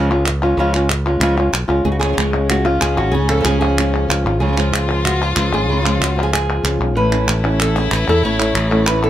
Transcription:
Already playing: C#2
0.10 G#3 C#4 F4
0.26 muted nylon-string guitar stroke, clap
0.43 G#3 C#4 F4
0.57 C#2 C#3 F3 G#3 C#4 F4
0.74 G#3 C#4 F4, clap
0.90 muted nylon-string guitar stroke, clap
1.06 G#3 C#4 F4
1.20 C#2 C#3 F3 G#3 C#4 F4, clap
1.37 G#3 C#4 F4
1.52 B1, muted nylon-string guitar stroke, clap
1.68 C#2 G#3 C#4 F4
1.85 C#2 C#3 G#3 C#4 G#4, muted nylon-string guitar stroke
1.92 F#4
1.99 F3 G#3 G#4, clap
2.04 G#3 C#4 F4
2.08 F3 G#3 C#4 F4
2.12 F3 G#3 C#4 F4
2.17 C#2 C#3 F3 G#3 C#4 F4, clap
2.32 G#3 C#4 F4
2.49 C#3 F3 G#3 C#4 F4 F#4, clap
2.65 G#3 C#4 F4
2.81 C#2 G#4, muted nylon-string guitar stroke, clap
2.97 G#1 F#4
3.12 C#2 C#3 G#4, muted nylon-string guitar stroke
3.29 F3 G#3 A4, clap
3.34 F3 G#3 C#4 F4
3.38 F3 G#3 C#4 F4 A4
3.42 C#2 C#3 C#4 F4 G#4, clap
3.46 F3 G#3 C#4 F4
3.61 F3 G#3 C#4 F4 G#4
3.77 C#3 F3 G#3 C#4 F4, clap
3.93 G#3 F4
4.08 C#2 F4, muted nylon-string guitar stroke, clap
4.25 G#1 F4
4.40 C#2 C#3 F3 G#3 C#4 F4 G#4
4.47 F3 G#3 C#4 F4
4.52 F3 G#3 C#4 F4
4.56 C#3 F3 G#3 C#4 F4, clap
4.72 C#2 G#3 C#4 F4, clap
4.91 F3
5.05 F#4, muted nylon-string guitar stroke, clap
5.22 F4
5.36 C#2 F3 G#3 C#4 F4, clap
5.52 G#1 G#3 C#4 F4 G#4
5.68 C#2 C#3 F3 G#3 C#4
5.72 F3 C#4 F4
5.77 F3 G#3 C#4 F4
5.81 C#3 F3 G#3 C#4 F4
5.85 F3 G#3 C#4 F4, clap
6.00 C#2 G#3 C#4 F4 F#4, clap
6.16 F3
6.23 G#4
6.32 G#4, muted nylon-string guitar stroke, clap
6.63 C#2 F3 G#3 C#4 F4, clap
6.79 B1 C#4 F4
6.83 G#3
6.95 A1 A2 E3 B3 C#4 E4 B4
7.12 B3 C#4 E4, clap
7.28 A1, muted nylon-string guitar stroke, clap
7.44 B3 C#4 E4
7.60 E3 B3 C#4 E4 A4, clap
7.76 B3 C#4 E4 G#4
7.91 A1 B4, muted nylon-string guitar stroke, clap
8.07 E2 B3 C#4 E4 A4
8.23 A1 A2 E3 B3 C#4 E4 C#5
8.39 A3 B3 C#4 E4, clap
8.55 A1, muted nylon-string guitar stroke, clap
8.71 A3 B3 C#4 E4
8.87 E3 B3 C#4 E4 B4, clap
9.03 B3 C#4 E4 A4

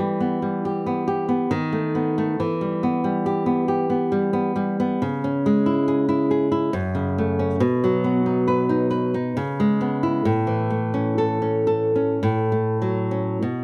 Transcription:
Already playing: E3
0.00 G3
0.20 B3
0.42 G3
0.65 G4
0.86 B3
1.08 G4
1.29 B3
1.51 D#3
1.72 A3
1.95 B3
2.18 A3
2.40 E3
2.61 G3
2.83 B3
3.04 G3
3.26 G4
3.46 B3
3.68 G4
3.90 B3
4.12 G3
4.33 B3
4.56 G3
4.80 B3
5.02 C#3
5.24 C#4
5.46 G#3
5.66 E4
5.88 G#4
6.09 E4
6.31 G#4
6.52 E4
6.73 F#2
6.95 C#3
7.18 A3
7.39 C#4
7.60 B2
7.84 F#3
8.04 B3
8.26 D#4
8.48 B4
8.69 D#4
8.91 B4
9.14 D#4
9.37 C#3
9.60 G#3
9.81 B3
10.03 E4
10.25 A2
10.47 E3
10.70 A3
10.94 C#4
11.18 A4
11.42 C#4
11.67 A4
11.96 C#4
12.23 A2
12.52 A3
12.82 F#3
13.11 C#4
13.42 B2

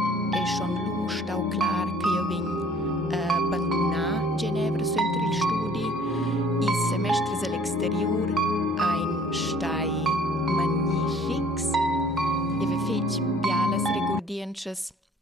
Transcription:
Already playing: F2 F3 G3 G#3 D#4 C6
0.33 G#5
1.61 D#2 D#3 F3 C#4 G4 C#6
2.04 D#6
3.30 C#6
3.72 C6
4.98 A#2 C4 C#4 G#4 A#5
5.41 C#6
6.68 F2 F3 G#3 D#4 G#4 C6
7.09 G#5
8.37 D#2 D#3 C#4 G4 C#6
8.80 D#6
10.06 C#6
10.47 C6
11.74 A#2 G#3 C4 A#5
12.17 C#6
13.44 F2 G3 D#4 C6
13.85 G#5

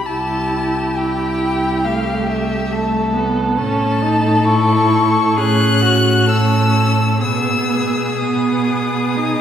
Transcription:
0.06 C2 E4 G4 A5
0.97 E4 G5
1.85 A3 F5
2.28 E5
2.72 A3 A4
3.14 B3
3.57 A2 C#4 A4 A5
4.01 D#4
4.45 E4 C#6
5.36 A2 C#4 G#4 F#6
5.81 F#4
6.27 C#4 A4 E6
7.21 B2 B3 G#4 E6
8.18 B3 D#6
9.17 D#4

